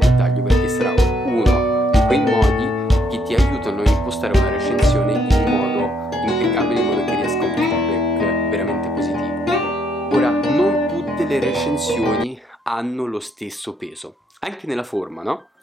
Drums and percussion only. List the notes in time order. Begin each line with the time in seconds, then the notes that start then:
0.02 kick
0.50 kick
0.98 kick
1.46 kick
1.94 kick
2.42 kick
2.90 kick
3.38 kick
3.86 kick
4.34 kick
4.83 kick
5.31 kick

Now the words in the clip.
dettaglio perché sarà uno di quei modi che ti aiutano a impostare una recensione in modo impeccabile, in modo che riesca un feedback veramente positivo. Ora, non tutte le recensioni hanno lo stesso peso, anche nella forma, no?